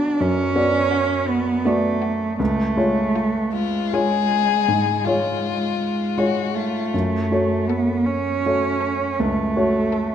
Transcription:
0.00 2.42 B1 soft
0.00 0.55 B3 soft
0.00 0.21 D4 medium
0.00 0.11 F#4 soft
0.00 0.56 F#4 soft
0.00 0.56 D5 soft
0.20 0.54 F#2 soft
0.20 1.29 C#4 medium
0.55 1.61 B3 soft
0.55 1.61 F#4 soft
0.55 1.61 D5 soft
0.91 1.19 F#4 soft
1.28 1.66 B3 medium
1.65 2.40 A3 medium
1.65 2.36 B3 soft
1.65 2.36 F#4 soft
1.65 2.36 D5 soft
2.02 2.30 F#4 soft
2.39 2.76 C#2 soft
2.39 3.54 A3 medium
2.77 3.88 G#3 soft
2.77 3.88 F4 soft
2.77 3.88 C#5 soft
3.16 3.44 F4 soft
3.52 5.79 G#3 soft
3.52 3.95 F4 soft
3.93 4.64 G#3 soft
3.93 4.65 F4 soft
3.93 5.07 G#4 soft
3.93 4.65 C#5 soft
4.68 5.04 G#2 soft
5.05 6.13 G#3 soft
5.05 6.19 F4 soft
5.05 6.14 F4 soft
5.05 6.14 C#5 soft
5.79 6.56 G#3 soft
6.17 6.89 G#3 soft
6.17 6.89 F4 soft
6.17 6.56 F#4 soft
6.17 6.90 C#5 soft
6.54 7.69 A3 medium
6.54 6.93 F4 soft
6.94 7.30 F#2 soft
7.31 8.40 A3 soft
7.31 8.41 F#4 soft
7.31 8.41 C#5 soft
7.67 8.07 B3 soft
7.67 7.97 A4 soft
8.06 9.21 C#4 medium
8.46 9.16 A3 soft
8.46 9.16 F#4 soft
8.46 9.16 C#5 soft
8.81 9.09 A4 soft
9.19 9.55 C#2 soft
9.19 10.15 A3 medium
9.56 10.15 A3 soft
9.56 10.15 F#4 soft
9.56 10.15 C#5 soft
9.93 10.15 A4 soft

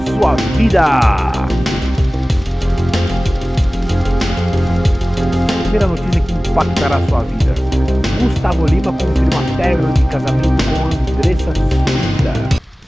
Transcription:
0.00 2.26 C3 medium
0.00 2.26 C4 medium
0.00 2.26 D#4 medium
0.00 7.36 G4 medium
0.00 2.26 G5 medium
0.06 0.19 C2 medium
0.06 closed hi-hat medium
0.22 0.35 C2 medium
0.22 closed hi-hat soft
0.38 0.51 G1 loud
0.38 snare loud
0.38 closed hi-hat medium
0.54 0.67 C2 medium
0.54 closed hi-hat soft
0.70 0.83 C2 loud
0.70 kick medium
0.70 closed hi-hat medium
0.86 0.99 C2 medium
0.86 closed hi-hat soft
1.02 1.15 C2 medium
1.02 kick loud
1.02 closed hi-hat medium
1.18 1.31 C2 medium
1.18 closed hi-hat soft
1.34 1.47 C2 medium
1.34 closed hi-hat medium
1.50 1.62 A#1 medium
1.50 snare soft
1.50 closed hi-hat soft
1.66 1.78 G1 loud
1.66 snare loud
1.66 closed hi-hat medium
1.82 1.94 C2 medium
1.82 closed hi-hat soft
1.98 2.10 C2 medium
1.98 kick loud
1.98 closed hi-hat soft
2.14 2.26 C2 medium
2.30 2.42 F1 loud
2.30 7.36 F3 medium
2.30 7.36 C4 medium
2.30 7.36 G#4 medium
2.30 7.36 F5 medium
2.30 kick loud
2.30 closed hi-hat medium
2.46 2.58 F1 medium
2.46 closed hi-hat soft
2.62 2.74 F1 medium
2.62 closed hi-hat medium
2.77 2.90 F1 medium
2.77 closed hi-hat soft
2.93 3.06 F2 medium
2.93 snare loud
2.93 closed hi-hat medium
3.10 3.22 F1 medium
3.10 closed hi-hat soft
3.26 3.38 F1 medium
3.26 kick medium
3.26 closed hi-hat medium
3.41 3.54 F1 medium
3.41 closed hi-hat soft
3.57 3.70 F1 medium
3.57 kick loud
3.57 closed hi-hat medium
3.73 3.86 F1 medium
3.73 closed hi-hat soft
3.89 4.02 F1 medium
3.89 closed hi-hat medium
4.05 4.18 F1 medium
4.05 closed hi-hat soft
4.21 4.34 F1 loud
4.21 snare loud
4.21 closed hi-hat medium
4.37 4.50 F2 medium
4.37 closed hi-hat soft
4.53 4.66 F1 loud
4.53 closed hi-hat soft
4.69 4.82 F1 medium
4.85 4.98 F1 loud
4.85 kick loud
4.85 closed hi-hat medium
5.01 5.13 F1 medium
5.01 closed hi-hat soft
5.17 5.29 F1 medium
5.17 closed hi-hat medium
5.33 5.45 F1 medium
5.33 closed hi-hat soft
5.49 5.61 F2 medium
5.49 snare loud
5.49 closed hi-hat medium
5.65 5.77 F1 medium
5.65 closed hi-hat soft
5.81 5.93 F1 medium
5.81 kick medium
5.81 closed hi-hat medium
5.97 6.09 F1 medium
5.97 closed hi-hat soft
6.13 6.25 F1 loud
6.13 kick loud
6.13 closed hi-hat medium
6.29 6.41 F1 medium
6.29 closed hi-hat soft
6.45 6.57 F1 medium
6.45 closed hi-hat medium
6.61 6.73 F1 medium
6.61 snare soft
6.61 closed hi-hat soft
6.76 6.89 F1 loud
6.76 snare loud
6.76 closed hi-hat medium
6.92 7.05 F2 medium
6.92 closed hi-hat soft
7.08 7.21 F1 medium
7.08 kick medium
7.08 closed hi-hat soft
7.24 7.37 F1 medium
7.40 7.53 C2 loud
7.40 12.47 C3 medium
7.40 12.47 C4 medium
7.40 12.47 D#4 medium
7.40 12.47 G4 medium
7.40 12.47 G5 loud
7.40 kick loud
7.40 closed hi-hat medium
7.56 7.69 C2 medium
7.56 closed hi-hat soft
7.72 7.85 C2 loud
7.72 closed hi-hat medium
7.88 8.01 C2 medium
7.88 closed hi-hat soft
8.04 8.17 G1 loud
8.04 snare loud
8.04 closed hi-hat medium
8.20 8.33 C2 medium
8.20 closed hi-hat soft
8.36 8.49 C2 medium
8.36 kick medium
8.36 closed hi-hat medium
8.52 8.64 C2 medium
8.52 closed hi-hat soft
8.68 8.81 C2 loud
8.68 kick loud
8.68 closed hi-hat medium
8.84 8.96 C2 medium
8.84 closed hi-hat soft
9.00 9.12 C2 medium
9.00 closed hi-hat medium
9.16 9.28 C2 medium
9.16 closed hi-hat soft
9.32 9.44 C2 loud
9.32 snare loud
9.32 closed hi-hat medium
9.48 9.60 G1 medium
9.48 closed hi-hat soft
9.64 9.76 C2 loud
9.64 closed hi-hat soft
9.79 9.92 C2 medium
9.96 10.08 C2 loud
9.96 kick loud
9.96 closed hi-hat medium
10.11 10.24 C2 medium
10.11 closed hi-hat soft
10.27 10.40 C2 loud
10.27 closed hi-hat medium
10.43 10.56 C2 medium
10.43 closed hi-hat soft
10.59 10.72 G1 loud
10.59 snare loud
10.59 closed hi-hat medium
10.75 10.88 C2 medium
10.75 closed hi-hat soft
10.91 11.04 C2 medium
10.91 kick medium
10.91 closed hi-hat medium
11.07 11.20 C2 medium
11.07 closed hi-hat soft
11.23 11.36 C2 loud
11.23 kick loud
11.23 closed hi-hat medium
11.39 11.52 C2 medium
11.39 closed hi-hat soft
11.55 11.68 G1 medium
11.55 closed hi-hat medium
11.71 11.84 C2 medium
11.71 snare soft
11.71 closed hi-hat soft
11.87 12.00 C2 loud
11.87 snare loud
11.87 closed hi-hat medium
12.03 12.16 G1 medium
12.03 closed hi-hat soft
12.03 high tom soft
12.19 12.32 C2 medium
12.19 kick medium
12.19 closed hi-hat soft
12.19 mid tom medium
12.35 12.48 C2 medium
12.35 closed hi-hat soft
12.35 mid tom medium
12.51 12.58 A#1 loud
12.51 12.58 A#3 medium
12.51 12.58 A#4 medium
12.51 12.58 C5 medium
12.51 12.58 D5 medium
12.51 12.58 F5 loud
12.51 kick loud
12.51 closed hi-hat medium
12.51 crash loud
12.51 cabasa soft

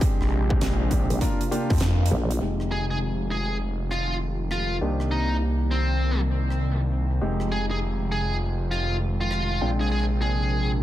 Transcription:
0.00 2.39 C3 medium
0.00 0.46 G#3 medium
0.00 1.18 G#3 medium
0.00 0.46 C4 medium
0.00 0.46 D4 medium
0.00 2.39 D4 medium
0.00 0.46 G4 medium
0.00 1.20 G4 medium
0.00 kick loud
0.00 closed hi-hat medium
0.21 0.60 A#1 medium
0.21 cross-stick soft
0.23 cross-stick soft
0.26 cross-stick soft
0.29 cross-stick soft
0.32 cross-stick soft
0.41 cross-stick soft
0.46 cross-stick soft
0.50 0.89 G#3 medium
0.50 0.89 C4 medium
0.50 0.89 D4 medium
0.50 0.89 G4 loud
0.50 kick loud
0.61 1.07 A#1 loud
0.61 snare loud
0.61 closed hi-hat medium
0.91 1.19 G#3 medium
0.91 1.19 C4 medium
0.91 1.19 D4 medium
0.91 1.19 G4 medium
0.91 kick medium
0.91 closed hi-hat medium
1.10 1.19 A#1 loud
1.10 closed hi-hat medium
1.21 1.40 A#3 medium
1.21 2.40 A#3 medium
1.21 1.40 D4 medium
1.21 1.40 F4 medium
1.21 2.40 F4 medium
1.21 1.40 A#4 loud
1.21 kick medium
1.21 closed hi-hat medium
1.41 closed hi-hat medium
1.51 1.68 A#3 loud
1.51 1.68 D4 medium
1.51 1.68 F4 medium
1.51 1.68 G4 loud
1.51 closed hi-hat medium
1.70 2.10 F2 loud
1.70 1.77 F4 medium
1.70 kick loud
1.70 cross-stick soft
1.70 closed hi-hat soft
1.73 closed hi-hat soft
1.76 closed hi-hat soft
1.78 closed hi-hat medium
1.80 snare loud
1.80 closed hi-hat medium
2.06 closed hi-hat medium
2.11 2.40 A#1 loud
2.31 closed hi-hat medium
2.41 4.79 F1 medium
2.41 9.57 D#3 medium
2.41 4.79 G#3 medium
2.41 4.79 C4 medium
2.41 4.79 D#4 medium
2.41 4.79 F4 medium
2.41 4.79 G4 medium
2.41 10.83 G5 medium
2.60 cross-stick soft
2.71 2.84 G#4 medium
2.90 2.97 G#4 medium
3.31 3.56 G#4 medium
3.91 4.16 F4 medium
3.91 cross-stick soft
4.51 4.76 F4 medium
4.51 cross-stick soft
4.81 7.19 C2 medium
4.81 7.19 A#3 medium
4.81 7.19 C4 medium
4.81 7.19 D4 medium
4.81 7.19 D#4 medium
4.81 7.19 G4 medium
5.00 cross-stick soft
5.11 5.36 D#4 medium
5.71 6.20 C4 medium
6.50 cross-stick soft
7.21 9.59 F1 medium
7.21 10.83 G#3 medium
7.21 9.59 G#3 medium
7.21 9.59 C4 medium
7.21 9.59 D#4 medium
7.21 9.59 F4 medium
7.21 9.59 G4 medium
7.40 cross-stick soft
7.52 7.64 G#4 medium
7.71 7.78 G#4 medium
8.12 8.36 G#4 medium
8.71 8.96 F4 medium
8.71 cross-stick soft
9.21 9.69 F4 medium
9.31 cross-stick soft
9.61 10.83 A#1 medium
9.61 10.83 C3 medium
9.61 10.83 G#3 medium
9.61 10.83 C4 medium
9.61 10.83 D4 medium
9.61 10.83 G5 medium
9.81 9.87 G#4 medium
9.81 cross-stick soft
9.88 10.04 G#4 medium
9.88 cross-stick soft
9.92 cross-stick soft
9.98 cross-stick soft
10.02 cross-stick soft
10.22 10.71 G#4 medium

